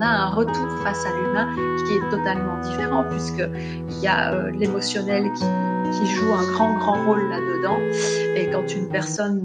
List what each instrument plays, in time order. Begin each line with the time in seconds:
Already playing: nylon-string guitar E3
0.03 nylon-string guitar E2 F#4
0.46 clarinet D#4, nylon-string guitar G#4
0.64 clarinet E4
0.80 nylon-string guitar E3 B3
1.25 nylon-string guitar B3
1.57 nylon-string guitar B2, clarinet F#4
2.00 nylon-string guitar B3, clarinet E4
2.16 clarinet D#4
2.33 nylon-string guitar E2 F#4, clarinet B3
2.78 nylon-string guitar G#4
3.11 nylon-string guitar E3 B3
3.55 nylon-string guitar F#4
3.88 nylon-string guitar B2
4.32 nylon-string guitar G#4
4.64 nylon-string guitar B2 D#4
5.07 clarinet B3, nylon-string guitar F#4
5.22 clarinet D#4
5.39 nylon-string guitar F#3 B3, clarinet D#4
5.84 nylon-string guitar D#4
6.16 nylon-string guitar F#2, clarinet F#4
6.58 clarinet D#4, nylon-string guitar F#4
6.91 nylon-string guitar C3 A3, clarinet E4
7.36 nylon-string guitar E4, clarinet F#4
7.68 nylon-string guitar E3 A3, clarinet G#4
8.47 nylon-string guitar C3
8.90 nylon-string guitar D#3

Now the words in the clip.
a un retour face à l'humain qui est totalement différent puisque il y a euh, l'émotionnel qui, qui joue un grand, grand rôle là-dedans. Et quand une personne